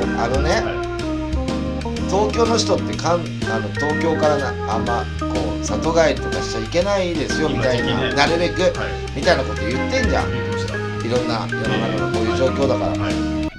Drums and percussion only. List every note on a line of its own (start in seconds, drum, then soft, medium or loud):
0.02 kick soft
0.02 ride medium
0.34 kick medium
0.34 ride medium
0.50 hi-hat pedal medium
0.83 ride soft
0.99 kick soft
0.99 snare soft
0.99 ride medium
1.32 kick soft
1.32 ride soft
1.48 kick soft
1.48 snare medium
1.48 hi-hat pedal medium
1.48 ride medium
1.81 ride soft
1.96 kick soft
1.96 ride medium
2.29 ride soft
2.45 kick soft
2.45 snare medium
2.45 hi-hat pedal medium
2.45 ride medium
2.78 ride soft
2.93 kick soft
2.93 ride medium
3.26 ride soft
3.41 kick soft
3.41 snare medium
3.41 hi-hat pedal soft
3.41 ride medium
3.75 ride soft
3.90 kick soft
3.90 ride soft
4.23 snare medium
4.23 ride medium
4.38 hi-hat pedal medium
4.71 ride soft
4.86 kick soft
4.86 ride medium
5.19 ride soft
5.35 kick soft
5.35 snare medium
5.35 hi-hat pedal soft
5.35 ride medium
5.68 ride soft
5.84 kick soft
5.84 ride medium
6.17 ride soft
6.32 kick soft
6.32 snare medium
6.32 hi-hat pedal medium
6.32 ride medium
6.65 ride soft
6.81 kick soft
6.81 ride medium
7.15 snare soft
7.15 ride soft
7.30 kick soft
7.30 snare medium
7.30 hi-hat pedal medium
7.30 ride medium
7.63 ride soft
7.78 kick soft
7.78 ride medium
8.11 ride soft
8.26 kick soft
8.26 snare medium
8.26 hi-hat pedal medium
8.26 ride medium
8.59 ride soft
8.75 kick soft
8.75 ride medium
9.07 ride soft
9.22 kick soft
9.22 snare medium
9.22 hi-hat pedal soft
9.22 ride medium
9.56 ride soft
9.71 kick soft
9.71 ride medium
10.03 kick medium
10.03 ride medium
10.19 hi-hat pedal medium
10.52 ride soft
10.68 kick soft
10.68 ride medium
11.00 ride soft
11.16 kick soft
11.16 snare medium
11.16 hi-hat pedal medium
11.16 ride medium
11.49 ride soft
11.65 kick soft
11.65 ride medium
11.98 ride soft
12.13 kick soft
12.13 snare medium
12.13 hi-hat pedal medium
12.13 ride medium
12.47 ride soft
12.62 kick soft
12.62 ride medium
12.95 ride soft
13.10 kick soft
13.10 snare medium
13.10 hi-hat pedal medium
13.10 ride medium
13.43 ride soft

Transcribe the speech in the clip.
あのね、はい東京の人ってかんあの東京からなあんまこう里帰りとかしちゃいけないですよみ今たいな、ね。なるべく、はい。みたいなこと言ってんじゃん。言ってました。いろんな世の中がこういう状況だから、はい。